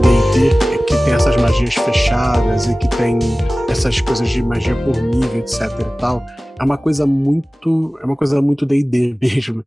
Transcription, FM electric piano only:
X:1
M:4/4
L:1/8
Q:"Swing 16ths" 1/4=104
K:Gm
V:1 name="FM electric piano"
[FGAB]2 [FGAB]2 [FGAB]2 [FGAB]2 | [FGAB]2 [FGAB]2 [FGAB]2 [FGAB]2 | [G,EFBc]2 [G,EFc]2 [G,EFc]2 [G,EFc] [B,DEc]- | [B,DEc]2 [B,DEc]2 [B,DEc]2 [B,DEc]2 |]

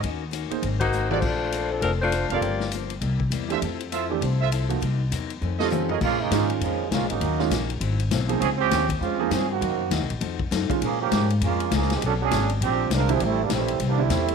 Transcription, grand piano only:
X:1
M:4/4
L:1/8
Q:"Swing" 1/4=200
K:Bblyd
V:1 name="Grand piano"
z3 [B,_E_Ac] z3 [G,CFG] | z6 z [G,CFA] | z6 z [E,A,DG] | z3 [E,A,DG] z3 [F,B,_E_G] |
z4 z [G,CFA]3 | z2 [_E,_A,_DF]3 z3 | z [_E,_A,_DF] z4 z [F,B,_E_A] | z4 z [F,B,_E_A] z2 |
z6 z [_E,_A,_DF] | z8 | z6 z [D,G,CE] | z4 z [D,G,CE] z2 |]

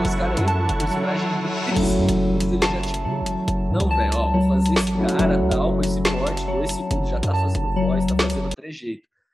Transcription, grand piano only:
X:1
M:4/4
L:1/8
Q:1/4=140
K:F#m
V:1 name="Grand piano"
[F,A,CEF]8 | [F,A,CEF]8- | [F,A,CEF]6- [F,A,CEF] [F,A,CEF] | [F,A,CEF]8- |
[F,A,CEF]8 |]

